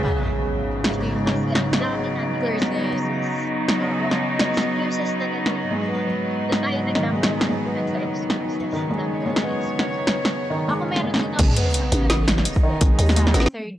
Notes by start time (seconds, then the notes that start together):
Already playing: C#3 F#3 B3
0.03 G#2 D#4, impact
0.84 snare
0.89 D#4
1.27 snare
1.55 snare
1.73 snare
2.62 snare
3.69 snare
4.11 snare
4.39 snare
4.57 snare
5.46 snare
5.71 G#2 G#3
5.89 B3
5.98 C#3
6.52 snare
6.95 D#3, snare
7.13 G#3
7.23 snare
7.41 snare
7.49 G#3
7.66 B3
8.30 snare
8.73 D#3
8.90 G#3 C#5
9.26 G#3
9.36 snare
9.44 B3
9.79 snare
10.07 snare
10.25 snare
10.50 D#3
10.68 G#3
10.96 snare
11.04 G#3
11.14 snare
11.16 snare
11.17 snare
11.19 snare
11.39 G#1 G#3, kick, closed hi-hat, crash, sub drop
11.56 B3, closed hi-hat
11.74 closed hi-hat
11.83 D#4
11.92 A1, closed hi-hat
12.10 snare, closed hi-hat
12.28 snare, closed hi-hat
12.38 snare
12.45 closed hi-hat
12.56 kick
12.63 D#3
12.81 G#1 G#3, kick, closed hi-hat
12.99 D#2, closed hi-hat
13.09 snare
13.16 G#3, closed hi-hat
13.27 snare
13.34 A1 B3, snare, closed hi-hat
13.40 snare